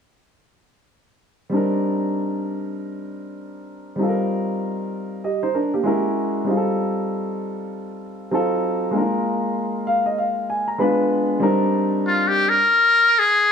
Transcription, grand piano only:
1.50 G3 C4 D4
1.55 D#4 A#4
3.96 G3 C4 D#4
4.01 F4 A4
4.09 A#4
5.24 G4 D#5
5.43 D#4 C5
5.55 D4 A#4
5.74 A#3 G4
5.83 G#3 C#4 E4 F#4 A#4
6.44 G3 C4 D#4
6.49 F4 G#4
6.57 A4
8.31 F#3 C4 D#4 F4 A4
8.91 G#3 A#3 D4
8.96 F4 A#4
9.01 D#4
9.87 F5
10.06 D#5
10.18 F5
10.50 G#5
10.68 A#5
10.78 G#3 B3 D4 F4 B4 B5
11.40 G3 C4 D4 D#4 A#4

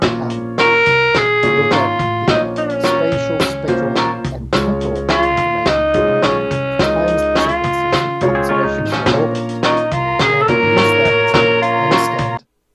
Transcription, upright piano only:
0.02 A#3 C#4 F4 C#5
1.43 A#3 C#4 F4 C#5
2.27 A#3 C#4 F4 C5
2.34 C#5
3.68 A#3 C#4 F4 C5
4.53 G#3 C#4 F4 C#5
5.94 G#3 C#4 F4 G#4
6.79 G#3 C#4 F4 A#4
8.22 G#3 C#4 F4 C#5
9.07 A#3 C#4 F4 C5
9.14 C#5
10.49 A#3 C#4 F4 C#5
11.33 A#3 C#4 F4 C#5

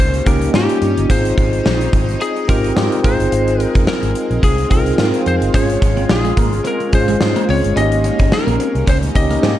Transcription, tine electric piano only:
Already playing: A#3 C#4 D#4 G4
0.26 A#3 C#4 D#4 G4
0.54 A#3 C#4 D#4 F4
1.09 C4 D#4 F4 G#4
2.48 C4 D#4 F4 G4
2.75 C4 D#4 F4 G4
3.03 C4 D#4 F4 G#4
4.70 C4 D#4 F4 G#4
4.99 C4 D#4 F4 A#4
5.53 G#3 C#4 F4 G#4
6.92 G#3 C#4 F4 G#4
7.21 G#3 C#4 F4 G#4
7.76 A#3 C#4 D#4 G4
9.15 A#3 C#4 D#4 G4
9.42 A#3 C#4 D#4 G4

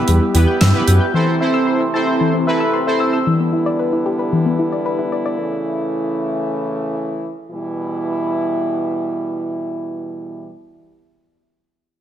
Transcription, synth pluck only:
0.08 G3
0.21 E4
0.34 G5
0.47 G6
0.61 E6
0.74 G5
0.87 G6
1.01 G6
1.14 E3
1.27 C4
1.40 E5
1.54 E6
1.67 C6
1.80 E5
1.94 A5
2.07 C6
2.20 E3
2.34 C4
2.47 E5
2.60 E6
2.74 C6
2.87 E5
3.00 E6
3.13 E6
3.27 E3
3.40 B3
3.53 E4
3.66 D5
3.79 B4
3.93 E4
4.06 G4
4.19 B4
4.32 E3
4.46 B3
4.59 E4
4.72 D5
4.86 B4
4.99 E4
5.12 D5
5.26 D5

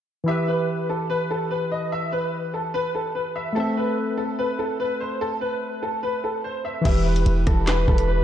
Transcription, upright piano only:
0.28 E5
0.48 B4
0.89 A4
1.10 B4
1.31 A4
1.51 B4
1.72 D#5
1.92 E5
2.12 B4
2.54 A4
2.74 B4
2.95 A4
3.15 B4
3.36 E5
3.56 A4
3.77 B4
4.17 A4
4.39 B4
4.59 A4
4.80 B4
5.00 C5
5.21 A4
5.41 B4
5.83 A4
6.03 B4
6.24 A4
6.44 C5
6.65 E5
6.85 E5
7.06 B4
7.47 A4
7.67 B4
7.88 A4
8.08 B4

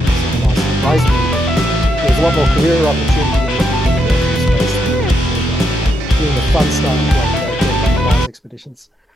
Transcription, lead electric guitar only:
0.84 G4
0.98 A4
1.10 B4
1.32 D5
1.47 E5
1.58 E5
3.10 G5
3.22 A5
3.33 E5
3.48 B4
3.59 G5
3.74 A5
3.86 E5
3.97 B4
4.10 B4
7.09 G5
7.23 A5
7.33 E5
7.47 B4
7.59 G5
7.70 A5
7.83 E5
7.97 B4
8.10 B4

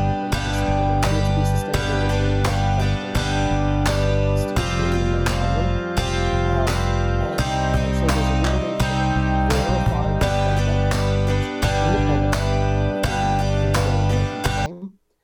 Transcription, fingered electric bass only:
0.33 G1
0.68 G1
1.74 G1
3.15 G1
3.50 G1
4.56 F1
5.97 F1
6.32 F1
7.39 C2
8.80 C2
9.15 C2
9.68 B1
9.86 A1
10.04 G1
10.21 G1
11.63 G1
11.97 G1
13.04 G1
14.46 G1

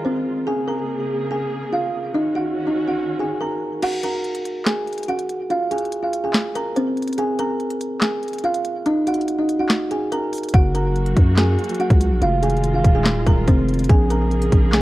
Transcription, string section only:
Already playing: D#3 G#3 F4
0.47 C#3 A#3 G#4
2.15 D#3 C#4 F#4
10.54 F#3 A#3 F#4
12.22 D#3 G#3 F4
13.89 C#3 A#3 G#4

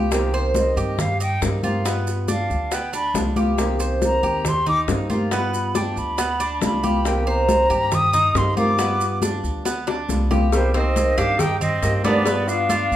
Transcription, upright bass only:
Already playing: C2
0.76 G2
1.42 G2
2.50 D2
3.14 C2
4.23 D#2
4.88 G2
5.96 D2
6.61 C2
7.70 G2
8.34 G2
9.43 D2
10.09 C2
11.18 G2
11.82 G2
12.91 D2

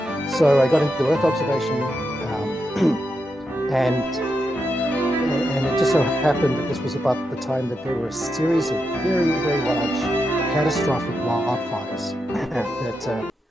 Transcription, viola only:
0.07 D5
0.33 C5
0.44 B4
0.73 E5
0.79 D5
1.05 B4
1.16 C5
1.40 B4
1.51 A4
1.81 C5
1.89 B4
2.20 A4
2.29 A4
2.69 G4
3.47 C4
4.57 B3
5.65 C4
6.34 D4
6.72 B3
7.87 D4
8.60 C4
8.96 B3
9.30 D4
10.40 C4
10.76 D4
11.15 C4
11.90 B3
12.29 G4
12.55 B4
12.65 C5
12.96 B4
13.03 A4
13.22 F4

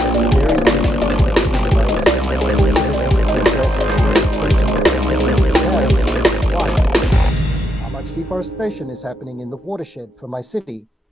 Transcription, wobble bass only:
Already playing: A#1
0.67 G1
0.84 G1
1.02 G1
1.37 G1
1.71 G#1
2.06 C2
3.06 A#1
3.28 G#1
3.46 G#1
3.63 G#1
4.50 G#1
4.85 C2
5.82 B1
6.10 A#1
6.25 G#1
6.42 G#1
6.60 G#1
6.95 G#1
7.12 G1

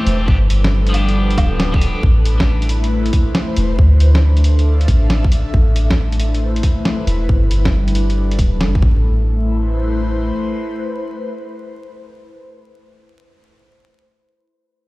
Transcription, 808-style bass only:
0.06 E1
0.28 G1
1.38 D1
2.03 A1
3.57 E1
3.79 D2
4.88 A1
5.54 A1
7.07 E1
7.29 G1
8.39 D1
8.61 G1
8.82 A1

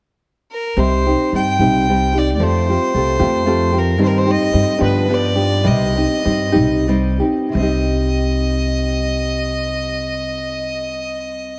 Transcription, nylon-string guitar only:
0.77 C3 G3 C4 D#4 G4
1.07 C4 D#4 G4
1.34 G3 C4 D#4 G4
1.60 C3 G3 C4 D#4 G4
1.88 G3 C4 D#4 G4
2.14 C4 D#4 G4
2.39 F3 A3 C4 F4 G4
2.70 C4 F4 G4
2.94 A3 C4 F4 G4
3.19 F3 A3 C4 F4 G4
3.46 A3 C4 F4 G4
3.72 C4 F4 G4
3.98 G2 D#3 G3 C4 D#4 G4
4.26 G3 C4 D#4 G4
4.52 G3 C4 D#4 G4
4.78 G2 D3 F3 B3 D4 G4
5.08 F3 B3 D4 G4
5.36 F3 B3 D4 G4
5.64 C3 G3 C4 D#4 G4
5.96 C4 D#4 G4
6.24 G3 C4 D#4 G4
6.52 C3 G3 C4 D#4 G4
6.88 G3 C4 D#4 G4
7.20 C4 D#4 G4
7.49 C3
7.53 G3 C4
7.60 D#4 G4

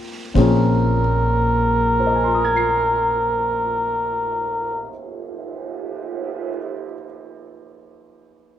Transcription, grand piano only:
Already playing: F3 A#3 C4 D#4 F4 G#4
0.34 A#2 F3 C4 C#4 G#4
2.00 C5
2.07 D#5
2.15 G#5
2.24 C6
2.34 D#6
2.45 G#6
2.56 C7

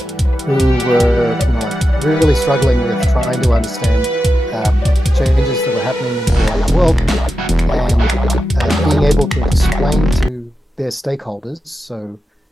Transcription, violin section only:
0.00 B4
0.29 B4
0.50 G4
1.41 D5
1.61 D5
1.92 D5
2.12 B4
3.03 E5
3.23 E5
3.54 E5
3.74 B4
4.65 F#5
4.85 D5
5.16 C5
5.36 B4

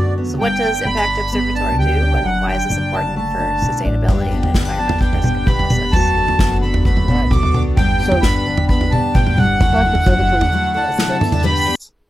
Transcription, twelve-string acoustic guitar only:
4.08 G2 D3 G3 B3 D4 G4
4.31 G3 B3 D4 G4
4.54 G2 D3 G3 B3 D4 G4
4.78 G3 B3 D4 G4
5.00 G3 B3 D4 G4
5.24 G3 B3 D4 G4
5.47 G2 D3 G3 B3 D4 G4
5.70 G3 B3 D4 G4
5.93 F#3 B3 D4 A4
6.16 B3 D4 A4
6.39 F#3 B3 D4 A4
6.63 B3 D4 A4
6.85 F#3 B3 D4 A4
7.08 B3 D4 A4
7.32 F#3 B3 D4 A4
7.54 B3 D4 A4
7.77 G2 D3 G3 B3 D4 G4
8.00 G3 B3 D4 G4
8.23 G2 D3 G3 B3 D4 G4
8.46 G3 B3 D4 G4
8.69 G3 B3 D4 G4
8.92 G3 B3 D4 G4
9.14 G2 D3 G3 B3 D4 G4
9.37 G3 B3 D4 G4
9.60 F#3 D4 E4 A4
9.83 D4 E4 A4
10.06 F#3 D4 E4 A4
10.29 D4 E4 A4
10.52 F#3 D4 E4 A4
10.74 D4 E4 A4
10.98 F#3 D4 E4 A4
11.21 D4 E4 A4
11.43 G2 D3 G3 B3 D4 G4
11.66 G3 B3 D4 G4

